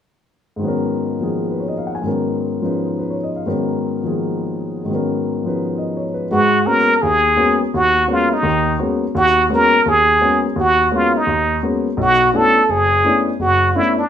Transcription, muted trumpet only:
6.32 6.68 F#4 medium
6.67 7.03 A#4 medium
7.02 7.60 G#4 medium
7.76 8.14 F#4 medium
8.12 8.35 F4 medium
8.33 8.81 D#4 medium
9.17 9.49 F#4 medium
9.54 9.90 A#4 medium
9.88 10.45 G#4 medium
10.60 10.97 F#4 medium
10.95 11.19 F4 medium
11.17 11.65 D#4 medium
12.02 12.38 F#4 medium
12.36 12.72 A4 medium
12.70 13.28 G#4 medium
13.41 13.78 F#4 medium
13.76 13.98 E4 medium
13.99 14.10 D4 medium

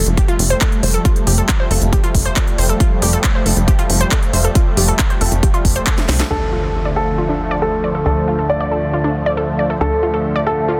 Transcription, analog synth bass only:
0.06 0.21 F1 medium
0.39 0.54 F1 medium
0.83 0.98 F1 medium
1.27 1.42 F1 loud
1.71 1.78 F1 loud
1.82 1.96 F1 medium
2.15 2.29 F1 medium
2.58 2.73 F1 medium
3.02 3.17 F1 loud
3.46 3.53 F1 loud
3.57 3.71 F1 medium
3.90 4.04 F1 medium
4.33 4.48 F1 medium
4.77 4.92 F1 loud
5.21 5.28 F1 loud
5.32 5.47 F1 medium
5.65 5.80 F1 loud
6.09 6.23 C2 medium
6.31 8.04 D2 medium
8.06 9.79 D2 medium
9.81 10.79 D2 medium

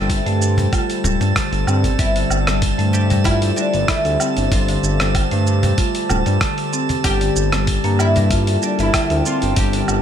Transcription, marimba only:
0.00 0.25 G3 medium
0.26 0.40 A3 loud
0.58 0.72 G3 medium
0.73 0.82 F4 medium
1.04 1.20 G3 medium
1.36 1.45 D3 medium
1.67 1.83 C4 medium
1.99 2.09 G3 medium
2.16 2.46 D3 medium
2.47 2.77 G3 medium
2.78 2.93 A3 loud
3.10 3.25 G3 medium
3.25 3.35 F4 medium
3.57 3.73 G3 medium
3.88 3.98 D3 medium
4.20 4.36 C4 medium
4.52 4.61 G3 medium
4.69 4.98 D3 medium
5.00 5.30 G3 medium
5.32 5.46 A3 loud
5.63 5.77 G3 medium
5.78 5.88 F4 medium
6.09 6.25 G3 medium
6.41 6.51 D3 medium
6.73 6.89 C4 medium
7.04 7.14 G3 medium
7.21 7.51 D3 medium
7.53 7.83 G3 medium
7.85 7.99 A#3 loud
8.16 8.30 G3 medium
8.31 8.40 F4 medium
8.62 8.78 G3 medium
8.94 9.03 D3 medium
9.25 9.41 C4 medium
9.57 9.67 G3 medium
9.74 10.01 D3 medium

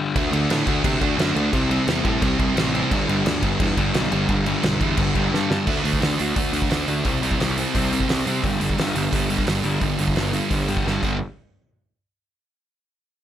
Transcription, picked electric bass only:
0.16 0.28 D2 loud
0.32 0.45 D2 loud
0.50 0.62 A2 medium
0.67 0.80 D2 loud
0.84 0.97 C3 medium
1.02 1.14 D2 medium
1.18 1.31 F#2 medium
1.35 1.48 D2 loud
1.53 1.78 C2 loud
1.87 2.00 E2 loud
2.05 2.17 A2 loud
2.22 2.35 C2 medium
2.39 2.52 C2 loud
2.57 2.81 A1 loud
2.92 3.04 G1 loud
3.09 3.21 G1 medium
3.26 3.38 D2 loud
3.42 3.55 G1 loud
3.60 3.72 E2 medium
3.77 3.90 G1 loud
3.94 4.07 B1 medium
4.11 4.24 G1 loud
4.29 4.54 G1 loud
4.64 4.76 B1 medium
4.81 4.93 E2 loud
4.98 5.10 G1 loud
5.15 5.28 G1 medium
5.32 5.57 G2 medium
5.67 5.79 D2 loud
5.84 5.96 D2 medium
6.02 6.14 D2 loud
6.20 6.32 D2 loud
6.37 6.60 D2 medium
6.71 6.82 D2 loud
6.88 7.00 D2 loud
7.05 7.17 C2 loud
7.22 7.34 C2 medium
7.40 7.63 C2 medium
7.75 7.98 C2 medium
8.09 8.21 C2 medium
8.26 8.38 C3 medium
8.44 8.55 G1 loud
8.62 8.73 G1 medium
8.79 8.90 G1 medium
8.95 9.07 G1 medium
9.13 9.36 G1 medium
9.47 9.59 G1 medium
9.64 9.76 G1 loud
9.82 9.93 G1 loud
9.99 10.11 G1 medium
10.16 10.39 G1 medium
10.51 10.75 G1 medium
10.86 10.97 G1 medium
11.03 11.19 G1 medium

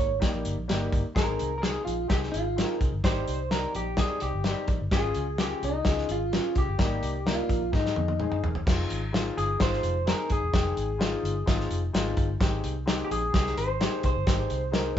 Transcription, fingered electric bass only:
0.00 0.17 G#1 medium
0.34 0.43 A#1 medium
0.46 0.55 G1 medium
0.58 0.67 A#1 medium
0.70 0.88 G1 medium
0.93 1.02 G1 medium
1.16 1.35 G#1 medium
1.40 1.77 C2 medium
1.86 2.05 A#1 medium
2.10 2.29 C2 loud
2.34 2.62 G#1 medium
2.81 2.90 C2 medium
2.92 3.02 G1 medium
3.28 3.65 C2 medium
3.75 4.03 A#1 medium
4.22 4.31 C2 medium
4.34 4.52 G1 medium
4.68 4.78 A#1 medium
4.81 4.90 G1 medium
5.15 5.53 C#2 medium
5.63 5.81 C2 medium
5.86 6.04 C#2 medium
6.09 6.37 G#1 medium
6.56 6.65 C2 medium
6.67 6.77 G1 medium
6.79 6.98 G#1 medium
7.02 7.40 C2 medium
7.50 7.75 A#1 medium
7.73 7.92 G#2 medium
7.97 8.25 F2 medium
8.32 8.41 G2 medium
8.44 8.62 E1 medium
8.67 8.86 F1 medium
8.91 9.28 G#1 medium
9.38 9.56 G1 medium
9.60 9.79 G#1 medium
9.83 10.11 F1 medium
10.31 10.40 G#1 medium
10.42 10.51 E1 medium
10.54 10.72 F1 medium
10.77 11.14 G#1 medium
11.23 11.42 G1 medium
11.47 11.66 G#1 medium
11.71 11.89 F1 medium
11.94 12.12 G#1 loud
12.17 12.36 G1 medium
12.41 12.59 G#1 loud
12.64 13.01 C2 medium
13.11 13.29 A#1 medium
13.34 13.53 C2 medium
13.57 13.85 G#1 medium
14.04 14.14 C2 medium
14.15 14.25 G1 medium
14.27 14.46 G#1 loud
14.51 14.97 C2 medium

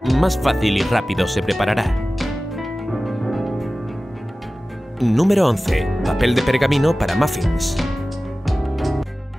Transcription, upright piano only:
0.00 0.12 F#2 medium
0.00 0.12 A#3 medium
0.00 0.10 C#4 medium
0.00 0.12 E4 medium
0.00 0.12 G#4 medium
0.07 0.37 B2 medium
0.07 0.37 A3 medium
0.07 0.38 C#4 medium
0.11 0.39 D4 medium
0.11 0.39 F#4 medium
0.42 1.49 B2 medium
0.42 1.50 A3 medium
0.42 1.50 C#4 medium
0.46 1.51 D4 medium
0.46 1.52 E4 medium
2.88 3.16 A#2 medium
2.88 3.17 G#3 medium
2.88 3.18 C4 medium
2.92 3.19 D4 medium
2.92 3.19 F4 medium
3.21 4.28 A#2 medium
3.21 4.29 G#3 medium
3.21 4.29 C4 medium
3.25 4.30 D4 medium
3.25 3.33 G4 medium
3.32 4.34 G#4 medium
5.66 5.95 F#2 medium
5.66 5.96 A3 medium
5.66 5.97 C#4 medium
5.71 5.97 E4 medium
5.71 5.98 G#4 medium
5.99 7.07 F#2 medium
5.99 6.10 G#3 medium
5.99 7.08 C#4 medium
5.99 7.09 E4 medium
6.05 7.11 A3 medium
6.05 7.10 G#5 medium
8.45 8.74 C#3 medium
8.45 8.75 B3 medium
8.45 8.76 D#4 medium
8.49 8.76 E4 medium
8.49 8.77 G4 loud
8.79 9.03 C#3 medium
8.79 9.03 B3 medium
8.79 9.03 D#4 medium
8.83 9.03 E4 medium
8.83 9.03 G4 medium

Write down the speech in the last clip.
más fácil y rápido se preparará. Número 11. Papel de pergamino para muffins.